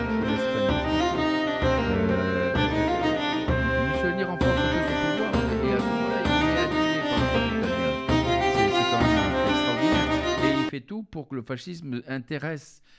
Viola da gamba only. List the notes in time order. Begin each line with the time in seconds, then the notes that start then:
0.07 A3
0.23 C4
0.28 D4
0.36 C4
0.70 D4
0.85 D#4
1.00 F4
1.17 D#4
1.47 D4
1.59 C4 D4
1.78 A#3
1.94 A3
2.10 C4
2.56 D4
2.72 D#4
2.88 F4
3.02 D#4
3.18 D4
3.32 D#4
3.48 C4
4.42 C4
4.56 D4
4.71 D#4
4.86 D4
5.17 C4
5.33 A#3
5.48 A3
5.64 G3
5.80 A#3
6.25 D4
6.41 D#4
6.56 F4
6.72 D#4
7.02 D4
7.19 C4
7.34 A#3
7.49 A3
7.65 C4
8.10 D#4
8.25 F4
8.41 G4
8.55 G4
8.71 F4
9.01 D#4
9.17 D4
9.34 C4
9.48 D4
9.79 D#4
9.94 D4
10.09 D#4
10.23 F4
10.40 D#4
10.55 D#4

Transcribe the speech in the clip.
de l'Espagne de Franco. Euh, euh, euh, Mussolini renforce un peu son pouvoir et, à ce moment-là, il est adulé par le peuple italien. C'est quand même extraordinaire. Et il fait tout pour que le fascisme intéresse